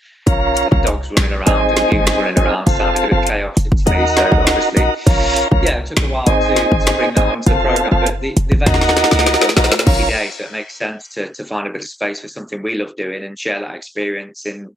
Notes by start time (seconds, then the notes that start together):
0.26 A#1 C#4 F4 A#4, kick, closed hi-hat
0.57 closed hi-hat
0.71 C2 C#4 F4 A#4, kick
0.87 closed hi-hat
1.17 A#1, finger snap, snare, closed hi-hat
1.46 G#1 C4 D#4 G#4, closed hi-hat
1.77 snare, closed hi-hat
1.92 G#1, kick
2.07 finger snap, snare, closed hi-hat
2.36 G#1 C4 D#4 G#4, closed hi-hat
2.66 F1 C4 F4 A4, kick, closed hi-hat
2.96 closed hi-hat
3.11 F#1 C4 F4 A4
3.27 closed hi-hat
3.57 F1, closed hi-hat
3.72 kick
3.86 D#2 D#4 F#4 A#4, closed hi-hat
4.17 snare, closed hi-hat
4.32 C#2, kick
4.47 finger snap, snare, closed hi-hat
4.76 A#1 D#4 F#4 A#4, closed hi-hat
5.06 A#1 C#4 F4 A#4, kick, closed hi-hat
5.36 closed hi-hat
5.51 C2 C#4 F4 A#4, kick
5.67 closed hi-hat
5.97 A#1, finger snap, snare, closed hi-hat
6.26 G#1 C4 D#4 G#4, closed hi-hat
6.56 snare, closed hi-hat
6.72 G#1, kick
6.87 finger snap, snare, closed hi-hat
7.16 G#1 C4 D#4 G#4, closed hi-hat
7.46 F1 C4 F4 A4, kick, closed hi-hat
7.76 closed hi-hat
7.91 F#1 C4 F4 A4
8.06 closed hi-hat
8.37 F1, closed hi-hat
8.52 kick
8.66 D#2 D#4 F#4 A#4, kick, snare, closed hi-hat
8.74 snare
8.81 snare
8.89 snare
8.97 snare, closed hi-hat
9.04 snare
9.11 C#2, snare
9.19 snare
9.26 snare, closed hi-hat
9.34 snare
9.41 snare
9.49 snare
9.56 A#1 D#4 F#4 A#4, snare, closed hi-hat
9.64 snare
9.72 snare
9.79 snare
9.86 A#1 C#4 F4 A#4, kick, crash